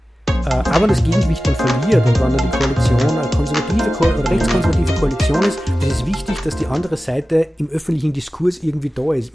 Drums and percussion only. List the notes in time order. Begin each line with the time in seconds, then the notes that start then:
0.28 kick, closed hi-hat, shaker
0.42 shaker
0.51 open hi-hat, high woodblock
0.65 closed hi-hat, shaker
0.74 cross-stick, clap, shaker
0.89 kick, high woodblock, shaker
0.98 kick, open hi-hat
1.12 closed hi-hat, shaker
1.21 closed hi-hat, shaker
1.35 closed hi-hat, shaker
1.45 kick, open hi-hat
1.59 closed hi-hat, shaker
1.68 clap, shaker
1.82 cross-stick, closed hi-hat, shaker
1.92 open hi-hat
2.06 shaker
2.15 kick, closed hi-hat, shaker
2.30 shaker
2.39 open hi-hat, high woodblock
2.53 closed hi-hat, shaker
2.62 cross-stick, clap, shaker
2.76 kick, shaker
2.85 kick, open hi-hat
3.00 clap, closed hi-hat, shaker
3.08 closed hi-hat, shaker
3.23 closed hi-hat, shaker
3.32 kick, open hi-hat
3.46 closed hi-hat, shaker
3.56 clap, shaker
3.70 kick, cross-stick, closed hi-hat, shaker
3.79 open hi-hat
3.93 shaker
4.03 kick, closed hi-hat, shaker
4.17 shaker
4.26 open hi-hat, high woodblock
4.40 closed hi-hat, shaker
4.49 cross-stick, clap, shaker
4.64 kick, high woodblock, shaker
4.73 kick, open hi-hat
4.87 closed hi-hat, shaker
4.96 closed hi-hat, shaker
5.11 closed hi-hat, shaker
5.20 kick, open hi-hat
5.34 closed hi-hat, shaker
5.43 clap, shaker
5.57 cross-stick, closed hi-hat, shaker
5.67 open hi-hat
5.81 shaker
5.90 kick, closed hi-hat, shaker
6.05 shaker
6.13 open hi-hat, high woodblock
6.27 closed hi-hat, shaker
6.37 cross-stick, clap, shaker
6.51 kick, shaker
6.60 kick, open hi-hat
6.75 clap, closed hi-hat, shaker
6.84 closed hi-hat, shaker
6.98 closed hi-hat, shaker
7.07 kick, open hi-hat
7.22 closed hi-hat, shaker
7.31 clap, shaker
7.45 kick, cross-stick, closed hi-hat, shaker
7.54 open hi-hat
7.69 shaker